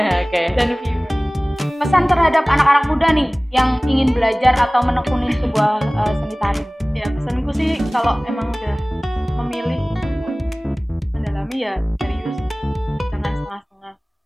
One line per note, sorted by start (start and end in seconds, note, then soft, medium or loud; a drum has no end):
0.00 0.65 A#3 medium
0.00 0.65 D4 medium
0.00 0.66 G4 medium
0.00 0.11 A#4 loud
0.11 0.59 A4 loud
0.11 kick loud
0.11 closed hi-hat medium
0.36 closed hi-hat medium
0.48 0.67 D2 medium
0.48 kick medium
0.60 1.10 A4 loud
0.60 snare medium
0.60 clap loud
0.60 closed hi-hat loud
0.85 1.04 E2 loud
0.85 kick medium
0.85 closed hi-hat medium
1.10 1.29 D2 loud
1.10 1.67 A#3 medium
1.10 1.67 D4 medium
1.10 1.61 G4 medium
1.10 1.67 G4 medium
1.10 kick medium
1.10 closed hi-hat medium
1.35 1.54 D2 medium
1.35 kick loud
1.35 closed hi-hat medium
1.59 1.69 D3 loud
1.59 2.11 D4 medium
1.59 snare medium
1.59 clap loud
1.59 closed hi-hat loud
1.84 1.94 D2 medium
1.84 2.03 A#3 medium
1.84 2.03 D4 medium
1.84 2.03 G4 medium
1.84 closed hi-hat medium
1.97 2.06 A1 loud
2.09 2.28 D2 loud
2.09 2.85 A#3 medium
2.09 2.85 D4 medium
2.09 2.46 G4 loud
2.09 2.85 G4 medium
2.09 kick loud
2.09 closed hi-hat medium
2.34 closed hi-hat medium
2.46 2.65 D2 medium
2.46 2.92 A4 medium
2.46 kick medium
2.59 snare medium
2.59 clap loud
2.59 closed hi-hat loud
2.83 3.03 D2 medium
2.83 kick medium
2.83 closed hi-hat medium
3.08 3.28 A#1 loud
3.08 3.65 A#3 medium
3.08 3.65 D4 medium
3.08 3.65 G4 medium
3.08 kick loud
3.08 closed hi-hat medium
3.33 kick medium
3.33 closed hi-hat medium
3.58 3.77 A#1 medium
3.58 4.04 A4 medium
3.58 snare medium
3.58 clap loud
3.58 closed hi-hat medium
3.82 4.21 D2 loud
3.82 4.62 A3 medium
3.82 4.62 D4 medium
3.82 4.62 F#4 medium
3.82 closed hi-hat medium
4.07 4.57 B4 loud
4.07 kick loud
4.07 closed hi-hat medium
4.32 closed hi-hat medium
4.45 4.64 D2 medium
4.45 kick medium
4.57 5.03 C#5 loud
4.57 snare medium
4.57 clap loud
4.57 closed hi-hat loud
4.82 5.01 E2 medium
4.82 kick medium
4.82 closed hi-hat medium
5.07 5.26 D2 medium
5.07 5.63 A3 medium
5.07 5.63 D4 medium
5.07 5.63 F#4 medium
5.07 5.81 D5 loud
5.07 kick loud
5.07 closed hi-hat medium
5.32 5.51 D2 medium
5.32 kick loud
5.32 closed hi-hat medium
5.56 5.66 D3 loud
5.56 snare medium
5.56 clap loud
5.56 closed hi-hat medium
5.81 5.91 D2 medium
5.81 6.00 A3 medium
5.81 6.00 D4 medium
5.81 6.00 A4 medium
5.81 6.04 C#5 loud
5.81 closed hi-hat medium
5.93 6.03 A1 medium
6.06 6.25 D2 loud
6.06 6.81 A3 medium
6.06 6.81 D4 medium
6.06 6.82 F#4 medium
6.06 7.01 D5 loud
6.06 kick loud
6.06 closed hi-hat medium
6.31 closed hi-hat medium
6.43 6.62 D2 loud
6.43 kick loud
6.55 snare medium
6.55 clap loud
6.55 closed hi-hat loud
6.80 6.99 D2 medium
6.80 kick medium
6.80 closed hi-hat medium
7.05 7.62 A3 medium
7.05 7.62 D4 medium
7.05 7.62 F#4 medium
7.05 kick medium
7.05 closed hi-hat medium
7.17 7.27 D3 loud
7.30 7.39 F#2 medium
7.30 kick loud
7.30 closed hi-hat medium
7.42 7.52 D2 medium
7.55 7.74 D2 loud
7.55 snare medium
7.55 closed hi-hat loud
7.61 snare medium
7.67 snare medium
7.73 snare medium
7.79 7.89 A1 medium
7.79 7.98 A3 medium
7.79 7.98 D4 medium
7.79 7.98 F#4 medium
7.79 snare medium
7.79 closed hi-hat medium
7.86 snare medium
7.92 snare loud
7.98 snare medium
8.04 8.23 D2 loud
8.04 8.23 A3 medium
8.04 8.23 B3 medium
8.04 8.23 C#4 medium
8.04 8.53 B4 loud
8.04 kick loud
8.29 9.04 A3 medium
8.29 9.05 B3 medium
8.29 9.05 C#4 medium
8.42 8.51 D2 medium
8.42 kick medium
8.54 9.03 A4 loud
8.54 finger snap loud
8.66 8.76 C#2 medium
8.79 kick medium
8.91 9.01 E2 medium
9.03 9.53 F#4 loud
9.03 kick medium
9.16 9.25 D2 loud
9.28 9.47 D3 loud
9.28 kick loud
9.53 9.95 E4 medium
9.53 finger snap loud
9.65 9.75 E2 medium
9.78 9.87 G1 loud
9.90 10.00 A1 medium
9.96 10.03 F#4 medium
10.02 10.22 D2 loud
10.02 10.21 A3 medium
10.02 10.21 B3 medium
10.02 10.22 C#4 medium
10.02 10.73 E4 medium
10.02 kick loud
10.27 11.03 A3 medium
10.27 11.03 B3 medium
10.27 11.03 C#4 medium
10.40 10.49 D2 medium
10.40 kick medium
10.52 finger snap loud
10.65 10.74 C#2 loud
10.77 kick medium
10.89 10.99 E2 medium
11.02 kick medium
11.14 11.24 D2 loud
11.27 11.46 D3 medium
11.27 kick medium
11.52 finger snap loud
11.76 11.95 A1 medium
12.01 12.20 D2 loud
12.01 12.20 D3 medium
12.01 12.20 B3 medium
12.01 12.20 C#4 medium
12.01 12.50 F#4 medium
12.01 kick loud
12.25 13.01 D3 medium
12.25 13.01 B3 medium
12.25 13.01 C#4 medium
12.38 12.48 D2 medium
12.38 kick medium
12.50 13.00 A4 loud
12.50 finger snap loud
12.63 12.72 C#2 medium
12.75 kick medium
12.88 12.97 D2 medium
13.00 13.07 B4 loud
13.00 kick medium
13.12 13.22 D2 loud
13.25 13.44 D3 medium
13.25 13.50 B4 loud
13.25 kick medium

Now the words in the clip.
Oke. dan viewers Pesan terhadap anak-anak muda nih yang ingin belajar atau menekuni sebuah eh, seni tari. ya pesanku sih kalau emang udah memilih untuk mendalami ya serius. Jangan setengah-setengah.